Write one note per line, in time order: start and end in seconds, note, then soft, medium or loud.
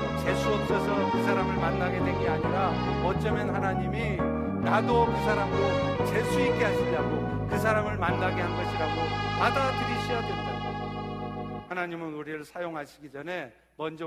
0.00 0.66 E3 medium
0.00 0.66 G#3 medium
0.00 0.10 A#3 medium
0.00 0.66 A#3 medium
0.00 0.10 C#4 medium
0.00 0.66 C#4 medium
0.00 0.10 E4 medium
0.00 0.22 E4 medium
0.00 0.22 G#4 medium
0.00 0.66 G#4 medium
0.00 0.10 A#4 medium
0.00 0.22 C#5 loud
0.10 0.24 D#2 loud
0.26 0.50 C#2 loud
0.26 0.54 G#3 medium
0.26 0.54 A#3 medium
0.26 0.54 C#4 medium
0.26 0.54 E4 medium
0.26 0.67 E4 medium
0.26 0.67 G#4 medium
0.26 0.54 A#4 medium
0.26 0.67 C#5 loud
0.54 0.67 D2 medium
0.69 0.93 D#2 loud
0.69 1.37 D#3 medium
0.69 2.41 D#3 medium
0.69 0.97 G3 loud
0.69 2.41 G3 medium
0.69 0.97 A#3 medium
0.69 2.41 A#3 medium
0.69 1.53 C#4 medium
0.69 2.41 C#4 medium
0.69 0.98 C#4 medium
0.69 0.98 D#4 medium
0.69 1.53 G4 medium
0.69 2.41 G4 medium
0.69 0.98 A#4 loud
0.69 1.57 A#4 loud
0.97 1.11 G2 medium
1.13 1.37 A#2 medium
1.13 1.41 G3 medium
1.13 1.41 A#3 medium
1.13 1.41 C#4 medium
1.13 1.41 D#4 medium
1.13 1.41 G4 medium
1.41 1.54 D#2 loud
1.57 1.84 C#2 loud
1.57 1.85 G3 medium
1.57 1.85 A#3 medium
1.57 2.41 A#3 medium
1.57 1.85 C#4 medium
1.57 2.00 C#4 medium
1.57 1.85 D#4 medium
1.57 1.85 G4 medium
1.57 2.00 G4 medium
1.84 1.98 A#1 loud
2.00 2.24 F#1 loud
2.00 2.28 G3 medium
2.00 2.28 A#3 medium
2.00 2.28 C#4 medium
2.00 2.41 C#4 medium
2.00 2.28 D#4 medium
2.00 2.42 G4 medium
2.00 2.45 A#4 medium
2.00 2.28 C#5 medium
2.28 2.41 G1 loud
2.43 2.71 G#1 loud
2.43 3.11 G#2 medium
2.43 4.15 D#3 medium
2.43 4.15 F#3 medium
2.43 2.71 G#3 loud
2.43 4.15 G#3 medium
2.43 2.71 B3 medium
2.43 3.27 B3 medium
2.43 4.15 B3 medium
2.43 2.71 D#4 medium
2.43 3.27 D#4 medium
2.43 2.72 F#4 medium
2.43 4.15 F#4 medium
2.43 3.28 G#4 medium
2.43 2.72 B4 loud
2.71 2.85 B1 medium
2.86 3.11 C#2 medium
2.86 3.15 G#3 medium
2.86 3.15 B3 medium
2.86 3.15 D#4 medium
2.86 3.15 F#4 medium
2.86 3.15 G#4 medium
3.15 3.32 D#2 loud
3.30 3.75 G#1 loud
3.30 3.59 G#3 medium
3.30 3.59 B3 medium
3.30 3.59 D#4 medium
3.30 3.59 F#4 medium
3.30 3.59 A#4 medium
3.58 3.73 G#5 medium
3.74 3.98 C#2 loud
3.74 4.01 F#5 medium
4.02 4.16 D2 medium
4.02 4.44 D#5 medium
4.18 4.42 D#2 loud
4.18 4.86 D#3 medium
4.18 5.96 D#3 medium
4.18 5.96 G3 medium
4.18 4.46 A#3 medium
4.18 5.96 A#3 medium
4.18 4.47 C#4 medium
4.18 5.96 C#4 medium
4.18 4.47 D#4 medium
4.18 4.26 E4 medium
4.18 4.47 G4 medium
4.18 4.47 C#5 loud
4.24 5.99 G4 medium
4.46 4.60 G2 medium
4.62 4.86 A#2 medium
4.62 4.91 A#3 medium
4.62 5.49 A#3 medium
4.62 4.91 C#4 medium
4.62 5.06 C#4 medium
4.62 4.91 D#4 medium
4.62 4.91 G4 medium
4.62 5.04 G4 medium
4.62 4.91 C#5 medium
4.91 5.05 D#2 medium
5.06 5.36 C#2 loud
5.06 5.36 A#3 medium
5.06 5.36 C#4 medium
5.06 5.96 C#4 medium
5.06 5.36 D#4 medium
5.06 5.36 G4 medium
5.06 5.53 G4 medium
5.06 5.52 A#4 loud
5.06 5.36 A#4 medium
5.36 5.50 A#1 loud
5.51 5.78 F#1 loud
5.51 5.82 A#3 medium
5.51 5.82 C#4 medium
5.51 5.82 D#4 medium
5.51 5.82 G4 medium
5.51 5.97 G4 medium
5.51 5.82 A#4 medium
5.51 5.97 A#4 medium
5.51 5.96 C#5 loud
5.82 5.97 G1 loud
5.97 6.25 G#1 loud
5.97 6.76 G#2 medium
5.97 8.05 D#3 medium
5.97 8.05 F#3 medium
5.97 6.30 G#3 medium
5.97 8.05 G#3 medium
5.97 6.30 B3 medium
5.97 8.05 B3 medium
5.97 6.30 D#4 medium
5.97 7.48 D#4 medium
5.97 6.30 F#4 medium
5.97 7.48 F#4 medium
5.97 8.05 F#4 medium
5.97 7.47 B4 loud
5.97 6.30 B4 medium
6.30 6.45 B1 loud
6.47 6.75 A#1 loud
6.47 6.80 G#3 medium
6.47 6.80 B3 medium
6.47 6.80 D#4 medium
6.47 6.80 F#4 medium
6.47 6.80 A#4 medium
6.80 6.96 B1 loud
6.98 7.27 A#1 loud
6.98 7.32 G#3 medium
6.98 7.32 B3 medium
6.98 7.33 D#4 medium
6.98 7.33 F#4 medium
6.98 7.33 B4 medium
7.32 7.49 G#1 medium
7.51 7.82 F#1 loud
7.51 7.87 G#3 medium
7.51 7.88 B3 medium
7.51 7.88 D#4 medium
7.51 7.88 F#4 medium
7.51 7.88 B4 loud
7.87 8.05 G1 medium
8.06 11.59 G#1 loud
8.06 11.59 G#1 medium
8.06 11.59 D#3 medium
8.06 11.57 G#3 medium
8.06 11.59 G#3 medium
8.06 11.59 B3 medium
8.06 11.58 D#4 medium
8.06 11.59 F#4 medium
8.06 11.60 F#4 medium
8.06 11.59 G#4 loud
8.06 11.61 B4 medium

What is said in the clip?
재수 없어서 그 사람을 만나게 된게 아니라 어쩌면 하나님이 나도 그 사람도 재수 있게 하시려고 그 사람을 만나게 한 것이라고 받아들이셔야 된다는 거예요. 하나님은 우리를 사용하시기 전에 먼저